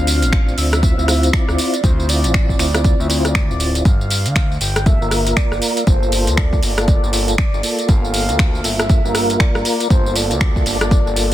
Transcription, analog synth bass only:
0.00 0.24 D2 loud
0.22 0.54 A1 loud
0.58 0.93 D2 medium
0.98 1.30 D2 medium
1.48 1.56 D2 medium
1.84 2.26 D2 loud
2.24 2.56 A1 loud
2.59 2.94 D2 medium
3.00 3.52 D2 medium
3.50 3.82 D1 medium
3.85 4.27 G1 loud
4.26 4.57 D2 loud
4.61 4.96 G1 medium
5.01 5.33 G1 medium
5.52 5.60 G1 medium
5.87 6.29 G1 loud
6.27 6.59 D2 loud
6.63 6.98 G1 medium
7.03 7.35 G1 medium
7.54 7.61 G1 medium
7.89 8.31 G1 loud
8.29 8.61 D2 loud
8.64 8.99 G1 medium
9.05 9.36 G1 medium
9.55 9.63 G1 medium
9.90 10.32 G1 loud
10.31 10.62 D2 loud
10.66 11.01 G1 medium
11.06 11.33 G1 medium

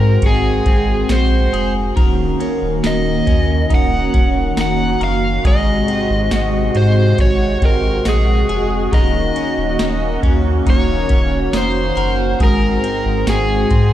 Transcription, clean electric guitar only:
0.00 1.97 G#2 medium
0.00 0.65 C4 medium
0.00 0.22 F#4 medium
0.00 1.52 G#4 medium
0.23 1.09 F#4 medium
0.66 2.05 C4 medium
1.09 2.83 F#4 medium
1.53 1.96 G#4 medium
1.96 5.46 D#3 medium
1.96 4.99 A#4 medium
2.40 3.25 C#4 medium
2.83 3.69 D#4 medium
3.27 4.12 C#4 medium
3.70 4.57 D#4 medium
4.14 5.53 C#4 medium
4.57 6.31 D#4 medium
5.01 5.44 A#4 medium
5.44 8.92 G#2 medium
5.44 8.48 G#4 medium
5.88 6.75 C4 medium
6.32 7.18 F#4 medium
7.19 8.05 F#4 medium
7.62 9.01 C4 medium
8.06 9.79 F#4 medium
8.49 8.92 G#4 medium
8.92 12.40 D#3 medium
8.92 11.96 A#4 medium
9.36 10.22 C#4 medium
9.80 10.66 D#4 medium
10.23 11.09 C#4 medium
10.67 11.53 D#4 medium
11.10 12.49 C#4 medium
11.53 12.49 D#4 medium
11.97 12.40 A#4 medium
12.40 13.93 G#2 medium
12.40 13.93 G#4 medium
12.83 13.69 C4 medium
13.27 13.93 F#4 medium
13.71 13.93 C4 medium

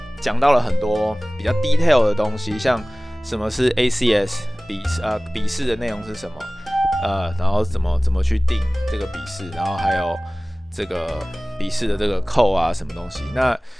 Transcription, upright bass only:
0.00 0.63 A#1 medium
0.69 1.43 F2 medium
1.47 2.70 G2 medium
2.77 3.51 D2 medium
3.54 4.78 A1 medium
4.84 5.58 E2 medium
5.62 6.86 A#1 medium
6.93 7.67 F2 medium
7.70 8.94 C2 medium
9.00 9.74 G2 medium
9.78 11.02 E2 loud
11.08 11.82 B1 medium
11.86 13.09 A1 medium
13.15 13.52 C#2 medium

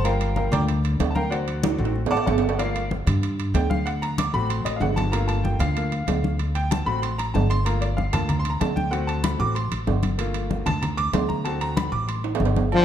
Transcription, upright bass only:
0.00 0.47 G1 medium
0.52 0.97 D2 loud
1.00 1.74 D2 loud
1.78 2.09 A1 loud
2.11 2.26 A1 medium
2.27 3.01 G1 medium
3.07 3.51 G2 loud
3.54 4.28 D2 loud
4.34 4.63 A1 loud
4.65 4.80 A1 medium
4.80 5.54 G1 loud
5.59 6.04 D2 loud
6.07 6.81 D2 medium
6.87 7.31 A1 medium
7.35 8.08 G1 loud
8.13 8.58 D2 loud
8.61 9.34 D2 medium
9.39 9.69 A1 loud
9.72 9.86 A1 medium
9.87 10.61 G1 medium
10.66 11.10 D2 loud
11.13 11.87 D2 medium
11.92 12.37 A1 loud
12.40 12.84 G1 medium

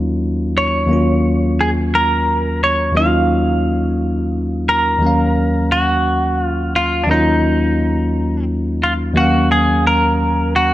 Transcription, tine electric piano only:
0.00 0.83 D#2 medium
0.00 0.84 F#3 medium
0.00 0.84 A#3 medium
0.00 0.85 C#4 medium
0.00 0.86 D#4 medium
0.00 0.86 F4 medium
0.86 2.90 D#2 medium
0.86 2.91 F#3 medium
0.86 2.92 A#3 medium
0.91 2.93 C#4 soft
0.91 2.93 F4 medium
2.92 4.97 D#2 medium
2.92 4.98 F#3 medium
2.92 4.98 A#3 medium
2.97 4.99 C#4 medium
2.97 5.00 D#4 medium
2.97 3.04 E4 soft
3.06 5.03 F4 medium
4.99 7.03 D#2 medium
4.99 7.04 F#3 medium
4.99 7.05 A#3 medium
5.04 7.06 C#4 medium
5.04 7.07 F5 medium
7.06 9.11 D#2 medium
7.06 9.11 F#3 medium
7.06 9.12 A#3 medium
7.11 9.13 C#4 medium
7.11 9.13 D#4 medium
7.11 9.14 F4 medium
9.13 10.74 D#2 medium
9.13 10.74 F#3 medium
9.13 10.74 A#3 medium
9.18 10.74 C#4 medium
9.18 10.74 F5 medium

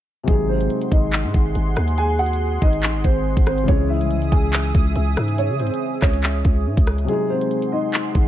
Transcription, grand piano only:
0.28 0.48 G#3 medium
0.28 0.47 G#4 medium
0.49 0.89 C4 medium
0.49 0.89 C5 medium
0.92 1.94 D#4 medium
0.92 1.94 D#5 medium
1.98 2.18 G#4 medium
1.98 2.17 G#5 loud
2.19 2.60 F#4 medium
2.19 2.59 F#5 medium
2.62 3.02 D#4 medium
2.62 3.02 D#5 loud
3.04 3.45 C4 medium
3.04 3.44 C5 medium
3.47 3.67 C4 medium
3.47 3.66 C5 medium
3.68 3.88 C#4 medium
3.68 3.88 C#5 medium
3.89 4.30 E4 medium
3.89 4.29 E5 medium
4.32 5.35 G#4 medium
4.32 5.34 G#5 medium
5.38 5.58 C#4 medium
5.38 5.58 C#5 medium
5.60 6.00 C4 medium
5.60 6.00 C5 medium
6.02 7.05 C#4 medium
6.02 7.05 C#5 medium
7.08 7.28 G#3 medium
7.08 7.28 G#4 medium
7.30 7.70 C4 medium
7.30 7.70 C5 medium
7.72 8.27 D#4 medium
7.72 8.27 D#5 medium

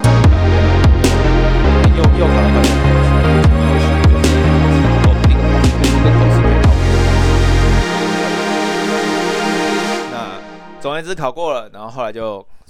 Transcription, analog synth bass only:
0.04 0.22 A#1 medium
0.24 1.02 F1 medium
1.04 1.22 F1 medium
1.24 1.62 F1 medium
1.64 2.82 C#2 medium
2.84 3.22 C#2 medium
3.24 3.42 D#2 medium
3.44 4.22 D#2 medium
4.24 4.42 D#2 medium
4.44 4.82 D#2 medium
4.84 6.02 A#1 medium
6.04 6.42 A#1 medium
6.44 6.62 A#1 medium
6.64 7.80 F1 medium

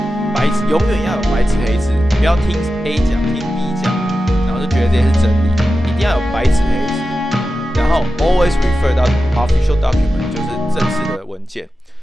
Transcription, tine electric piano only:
0.00 1.16 D#3 medium
0.00 1.17 A#3 medium
0.00 1.17 C#4 medium
0.00 1.18 F#4 medium
1.24 2.90 D#3 medium
1.24 2.91 B3 medium
1.24 2.91 F4 medium
1.24 2.91 G#4 medium
2.97 4.64 D#3 medium
2.97 4.64 A#3 medium
2.97 4.65 C#4 medium
2.97 4.65 F#4 medium
4.71 6.38 G#3 medium
4.71 6.38 A#3 medium
4.71 6.39 C#4 medium
6.45 8.12 D#3 medium
6.45 8.12 A#3 medium
6.45 8.12 C#4 medium
6.45 8.13 F#4 medium
8.19 9.86 D#3 medium
8.19 9.86 B3 medium
8.19 9.86 F4 medium
8.19 9.87 G#4 medium
9.93 11.18 D#3 medium
9.93 11.18 F#3 medium
9.93 11.18 A#3 medium
9.93 11.18 C#4 medium

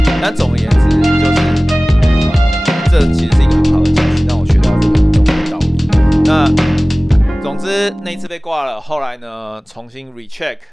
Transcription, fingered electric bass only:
0.39 0.64 E1 medium
0.71 1.85 F1 loud
1.89 1.99 G#1 medium
2.03 2.27 D#2 loud
3.00 3.24 E2 medium
3.32 4.46 F1 loud
4.50 4.59 G#1 medium
4.63 4.87 A#1 loud
4.95 5.20 G#1 medium
5.60 5.85 E1 medium
5.93 7.07 F1 loud
7.11 7.20 G#1 medium

